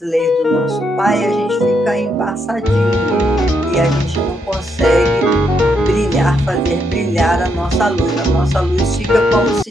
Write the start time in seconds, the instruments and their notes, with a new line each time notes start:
0.19 alto saxophone B4
0.44 alto saxophone A#4
0.51 grand piano C#3 G#3 D#4 E4
0.56 grand piano B4
0.70 alto saxophone G#4
0.80 alto saxophone F#4
1.05 grand piano A#2 G#3 C#4 E4, alto saxophone E4
1.10 grand piano A#4
1.22 alto saxophone G#4
1.49 alto saxophone A#4
1.60 grand piano G#2 D#3 B3 F#4 B4, alto saxophone B4
1.87 grand piano B4
1.96 grand piano C#5
2.06 grand piano D#2 D#5
2.12 grand piano D#3 C#4
2.18 grand piano E4 G4
2.62 baritone saxophone A2, alto saxophone A4, ride
2.67 upright bass G#2, baritone saxophone A#2, alto saxophone A#4
2.93 upright bass F#2, hi-hat pedal, ride
3.08 grand piano B3 D#4 F#4 A#4, alto saxophone G#4, ride
3.12 baritone saxophone G#2
3.20 upright bass B1, ride
3.36 baritone saxophone F#2, alto saxophone F#4, snare
3.46 upright bass D#2, baritone saxophone D#2, alto saxophone D#4, hi-hat pedal, ride
3.63 baritone saxophone E2, alto saxophone E4, ride
3.73 upright bass C#2, grand piano B3 D#4 E4 G#4, ride
3.83 snare
3.91 snare
4.00 upright bass E2, hi-hat pedal, ride
4.14 grand piano A#3 D#4 E4 G#4, ride
4.27 upright bass F#2
4.41 muted upright bass stroke
4.52 upright bass D#2, hi-hat pedal, ride
4.67 ride
4.79 upright bass B1, grand piano A#3 C#4 D#4 F#4, ride
4.83 baritone saxophone A#2, alto saxophone A#4
5.05 upright bass A#1, hi-hat pedal, ride
5.21 grand piano A#3 C#4 D#4 F#4, alto saxophone G#4, muted upright bass stroke, ride
5.25 baritone saxophone G#2
5.32 upright bass F#1, ride
5.48 baritone saxophone F#2, alto saxophone F#4
5.59 upright bass B1, baritone saxophone A#2, alto saxophone A#4, hi-hat pedal, ride
5.76 baritone saxophone G#2, alto saxophone G#4
5.85 upright bass A#1, ride
6.12 upright bass C#2, grand piano A#3 C#4 E4 G#4, hi-hat pedal, ride
6.38 upright bass A2, ride
6.54 grand piano B3 C#4 E4 G4, muted upright bass stroke
6.64 upright bass E2, hi-hat pedal, ride
6.80 ride
6.91 upright bass G#2, grand piano A#3 B3 D#4 F#4, ride
7.18 upright bass D#2, grand piano A#3 B3 D#4 G#4, hi-hat pedal, ride
7.34 kick, ride
7.45 upright bass F2, ride
7.54 upright bass D#2
7.63 upright bass C2
7.71 upright bass F#2, grand piano A3 C4 D#4 F#4, hi-hat pedal, ride
7.98 upright bass A#2, grand piano A#3 C#4 E4 G#4, ride
8.07 snare
8.16 snare
8.24 upright bass C#2, grand piano A#3 C#4 E4 F#4, hi-hat pedal, ride
8.51 upright bass D#2, ride
8.78 upright bass G1, grand piano A#3 C#4 E4 G4, hi-hat pedal, ride
8.94 ride
9.04 upright bass G#1, baritone saxophone A#2, ride
9.09 alto saxophone A#4
9.21 muted upright bass stroke
9.31 upright bass A#1, grand piano A#3 B3 D#4 F#4, hi-hat pedal, ride
9.46 baritone saxophone G#2, alto saxophone G#4, muted upright bass stroke, snare, ride
9.57 upright bass B1, ride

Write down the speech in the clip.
leis do nosso Pai, a gente fica embaçadinho e a gente não consegue brilhar, fazer brilhar a nossa luz. A nossa luz fica como se